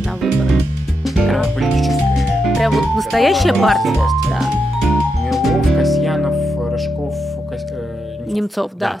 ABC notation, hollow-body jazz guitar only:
X:1
M:4/4
L:1/8
Q:"Swing" 1/4=212
K:Gdor
V:1 name="Hollow-body jazz guitar"
z [G,C_E]2 [D,^F,CE] z4 | [G,B,FA] z2 [D,CFA]3 z2 | z [_A,DF] z [_E,^CGB] z4 | z [G,B,FA] z [D,CFA] z4 |
z2 [_A,DF] z3 [_E,B,_DG] [=D,^F,C=E]- | [D,^F,CE]8- | [D,^F,CE]8 |]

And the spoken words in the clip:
на выборы. Да. Прямо политическое. Прям вот настоящая бороться за партия, власть. да. Окей. Милов, Касьянов, Рыжков, Кас- э, Немцов. Немцов, да, Да.